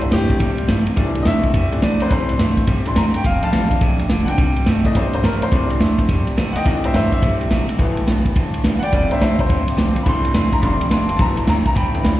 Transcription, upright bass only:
0.01 muted upright bass stroke
0.12 G2
0.30 muted upright bass stroke
0.40 A2
0.58 muted upright bass stroke
0.69 G2
0.86 muted upright bass stroke
0.97 C2
1.15 muted upright bass stroke
1.25 E2
1.44 muted upright bass stroke
1.54 F2
1.72 muted upright bass stroke
1.82 C2
2.00 G2
2.11 C2
2.28 muted upright bass stroke
2.38 G2
2.57 muted upright bass stroke
2.67 A2
2.85 muted upright bass stroke
2.96 E2
3.14 muted upright bass stroke
3.24 F1
3.42 muted upright bass stroke
3.52 A1
3.71 muted upright bass stroke
3.81 A#1
3.99 muted upright bass stroke
4.10 F1
4.27 C2
4.38 C2
4.56 muted upright bass stroke
4.66 G2
4.85 muted upright bass stroke
4.95 A2
5.13 muted upright bass stroke
5.23 G2
5.41 muted upright bass stroke
5.52 C2
5.70 muted upright bass stroke
5.80 E2
5.99 muted upright bass stroke
6.09 F2
6.27 muted upright bass stroke
6.37 C2
6.55 G2
6.66 C2
6.84 muted upright bass stroke
6.94 G2
7.12 muted upright bass stroke
7.23 A2
7.40 muted upright bass stroke
7.51 A1
7.69 muted upright bass stroke
7.79 G1
7.96 muted upright bass stroke
8.08 B1
8.25 muted upright bass stroke
8.36 C2
8.54 muted upright bass stroke
8.64 G1
8.83 D2
8.93 F1
9.11 muted upright bass stroke
9.21 C2
9.39 muted upright bass stroke
9.50 D2
9.68 muted upright bass stroke
9.77 B1
9.96 muted upright bass stroke
10.06 C2
10.24 muted upright bass stroke
10.34 E2
10.63 F1
10.81 muted upright bass stroke
10.91 F1
11.09 F1
11.19 G1
11.37 muted upright bass stroke
11.48 D2
11.66 muted upright bass stroke
11.76 E2
11.94 muted upright bass stroke
12.05 D2

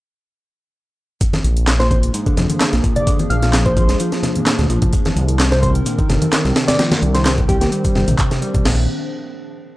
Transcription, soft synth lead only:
1.80 C5
1.91 C5
2.96 D5
3.30 F5
3.66 C5
5.52 C5
5.62 C5
6.68 D5
7.14 C5
7.25 C5
7.49 G4
7.61 G4

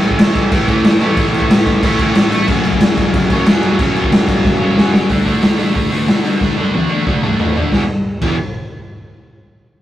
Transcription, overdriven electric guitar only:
Already playing: A2 E3 A3
0.51 A2 E3 A3
0.68 A2 E3 A3
1.01 A2 E3 A3
1.83 A2 E3 A3
1.99 A2 E3 A3
2.47 F#2 C#3 F#3
3.30 F#2 C#3 F#3
3.47 F#2 C#3 F#3
3.79 F#2 C#3 F#3
4.60 F#2 C#3 F#3
4.77 F#2 C#3 F#3
5.10 D3 A3 D4
5.26 D3 A3 D4
5.42 D3 A3 D4
5.57 D3 A3 D4
5.74 D3 A3 D4
5.91 D3 A3 D4
6.07 D3 A3 D4
6.24 D3 A3 D4
6.40 D3 A3 D4
6.57 D3 A3 D4
6.74 D3 A3 D4
6.89 D3 A3 D4
7.07 D3 A3 D4
7.23 D3 A3 D4
7.39 D3 A3 D4
7.56 D3 A3 D4
7.73 E2 B2 E3
8.21 E2 B2 E3

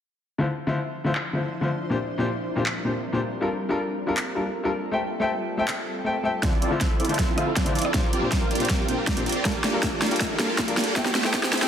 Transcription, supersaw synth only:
6.43 C4 E4 F4 A4 D5
6.62 C4 E4 F4 A4 D5
6.81 C4 E4 F4 E5
7.00 C4 E4 F4 A4 D5
7.09 C4 E4 F4 A4 D5
7.19 C4 A4
7.37 C4 E4 F4 A4 F5
7.56 D5
7.75 C4 E4 F4 A4 D5
7.85 C4 E4 F4 A4 D5
7.94 C4 F4 A#4
8.13 C4 F4 G4 A#4 D5
8.32 A#4
8.51 C4 F4 G4 A#4 D5
8.60 C4 F4 G4 A#4 D5
8.88 C4 F4 G4 A#4 G5
9.07 G4 D5
9.26 C4 F4 G4 A#4 D5
9.36 C4 F4 G4 A#4 D5
9.45 A#3 F4 D5
9.64 A#3 F4 G4 A4 D5
9.83 A#3 F4 A4
10.02 A#3 F4 G4 A4 D5
10.11 A#3 F4 G4 A4 D5
10.21 A#3 F4 A4 E5
10.39 A#3 F4 G4 A4 F5
10.59 A#3 G4 A4 D5
10.77 A#3 F4 G4 A4 D5
10.87 A#3 F4 G4 A4 D5
11.15 A3 E4 G4 C5 E5
11.34 A3 E4 C5
11.53 A3 E4 G4 C5 E5
11.62 A3 E4 G4 C5 E5

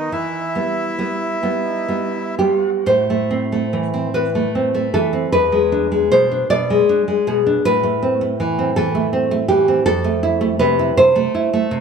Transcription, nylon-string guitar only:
0.12 E3
0.55 G3 B3
0.99 G3 B3
1.43 G3 B3
1.88 G3 B3
2.39 G3 B3 G4
2.86 A2 C5
3.10 A3
3.31 C4
3.52 A3
3.73 E3
3.94 C4
4.14 E3 B4
4.35 A3
4.55 C4
4.75 A3
4.94 E3 A4
5.13 C4
5.32 E2 B4
5.52 G#3
5.72 D4
5.92 G#3
6.12 B2 C5
6.31 D4
6.50 B2 D5
6.70 G#3
6.89 D4
7.08 G#3
7.27 B2 G#4
7.46 D4
7.65 A2 B4
7.83 A3
8.02 C4
8.21 A3
8.40 E3
8.59 C4
8.76 E3 A4
8.95 A3
9.13 C4
9.31 A3
9.48 E3 G4
9.68 C4
9.86 F2 A4
10.04 A3
10.23 E4
10.41 A3
10.59 C3 B4
10.79 E4
10.97 C3 C5
11.16 A3
11.35 E4
11.53 A3
11.71 C3

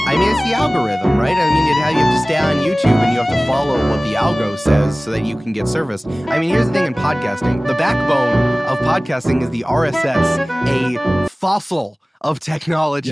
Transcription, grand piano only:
0.02 C2
0.07 C#2
0.12 D2 D3 A3 B3 F#4
0.58 A1 A2 D3 A3 B3 F#4
1.04 C#2 C#3 F#3 A#3 F#4
1.50 C#2 C#3 F#3 A#3 F#4
1.78 G#1
1.82 A1
1.90 A#1
1.94 B1 B2 D3 B3 C#4 F#4
2.39 F#1 F#2 D3 B3 C#4 F#4
2.84 A1 A2 C#3 A3 B3 E4
3.28 E1 E2 C#3 A3 B3 E4
3.56 B1
3.63 C2
3.68 C#2
3.74 D2 D3 A3 C#4 F#4
4.20 A1 A2 D3 A3 C#4 F#4
4.67 D2 D3 A3 C#4 F#4
5.14 A1 A2 D3 A3 C#4 F#4
5.59 B1 B2 D3 A3 B3 F#4
6.05 F#1 F#2 D3 A3 B3 F#4
6.52 B1 B2 D3 A3 B3 F#4
6.97 F#1 F#2 D3 A3 B3 F#4
7.41 B1 B2 D3 G3 B3 F#4
7.87 B1 B2 D3 G3 B3 F#4
8.33 B1 B2 D3 G3 B3 F#4
8.80 B1 B2 D3 G3 B3 F#4
9.25 E2 E3 G3 B3 F#4
9.69 B1 B2 E3 G3 B3 F#4
10.15 E2 E3 G3 B3 F#4
10.60 B1 B2 E3 G3 B3 F#4
11.04 F#2 D3 F#3 B3 F#4

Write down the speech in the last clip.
I mean it's the algorithm right? I mean you have to stay on youtube and you have to follow what the algo says so that you can get serviced. I mean here's the thing in podcasting. The backbone of podcasting is the rss a fossil of technology.